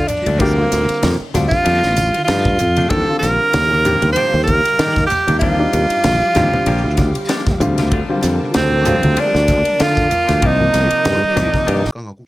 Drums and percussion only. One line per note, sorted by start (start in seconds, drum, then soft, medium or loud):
0.08 hi-hat pedal medium
0.08 ride medium
0.08 low conga medium
0.26 ride medium
0.26 high conga medium
0.40 kick medium
0.40 ride medium
0.72 snare soft
0.72 hi-hat pedal medium
0.72 ride medium
0.89 ride medium
1.03 snare medium
1.03 ride medium
1.03 high conga medium
1.34 snare soft
1.34 hi-hat pedal medium
1.34 ride medium
1.34 low conga medium
1.51 kick medium
1.51 snare soft
1.51 high conga medium
1.66 ride medium
1.83 snare soft
1.97 hi-hat pedal medium
1.97 ride medium
1.97 high conga medium
2.14 ride soft
2.28 snare medium
2.28 ride medium
2.45 kick medium
2.45 high conga medium
2.45 low conga medium
2.59 hi-hat pedal medium
2.59 ride soft
2.59 low conga medium
2.76 ride medium
2.76 high conga medium
2.90 kick loud
2.90 ride medium
3.23 snare soft
3.23 hi-hat pedal medium
3.23 ride medium
3.53 snare loud
3.53 ride medium
3.53 high conga medium
3.85 hi-hat pedal medium
3.85 ride medium
3.85 low conga medium
4.02 ride medium
4.02 high conga medium
4.16 ride medium
4.48 kick medium
4.48 hi-hat pedal medium
4.48 ride medium
4.48 high conga medium
4.65 ride medium
4.79 snare loud
4.79 ride medium
4.96 kick medium
4.96 snare soft
4.96 high conga medium
4.96 low conga medium
5.10 hi-hat pedal medium
5.10 ride medium
5.10 low conga medium
5.28 ride medium
5.28 high conga medium
5.41 kick medium
5.41 ride medium
5.73 hi-hat pedal medium
5.73 ride medium
5.90 ride medium
6.04 snare medium
6.04 ride medium
6.04 high conga medium
6.35 snare soft
6.35 hi-hat pedal medium
6.35 ride medium
6.35 low conga medium
6.54 high conga medium
6.66 ride medium
6.97 kick medium
6.97 snare soft
6.97 hi-hat pedal medium
6.97 ride medium
6.97 high conga medium
7.15 ride medium
7.29 snare medium
7.29 ride medium
7.47 kick medium
7.47 snare soft
7.47 high conga medium
7.47 low conga medium
7.61 hi-hat pedal medium
7.61 ride soft
7.61 low conga medium
7.78 snare soft
7.78 ride medium
7.78 high conga medium
7.92 kick loud
7.92 ride medium
8.23 snare soft
8.23 hi-hat pedal medium
8.23 ride medium
8.54 snare loud
8.54 ride medium
8.54 high conga medium
8.85 hi-hat pedal medium
8.85 ride medium
8.85 low conga medium
9.03 ride medium
9.03 high conga medium
9.17 ride medium
9.35 snare soft
9.48 kick medium
9.48 snare soft
9.48 hi-hat pedal medium
9.48 ride medium
9.48 high conga medium
9.65 ride medium
9.80 snare medium
9.80 ride medium
9.97 kick medium
9.97 snare soft
9.97 high conga medium
9.97 low conga medium
10.11 hi-hat pedal medium
10.11 ride medium
10.11 low conga medium
10.29 snare soft
10.29 ride medium
10.29 high conga medium
10.42 kick loud
10.42 ride medium
10.74 snare soft
10.74 hi-hat pedal medium
10.74 ride medium
10.91 ride medium
11.05 snare loud
11.05 ride medium
11.05 high conga medium
11.37 snare soft
11.37 hi-hat pedal medium
11.37 ride medium
11.37 low conga medium
11.54 kick medium
11.54 snare soft
11.54 high conga medium
11.68 ride medium
11.85 snare soft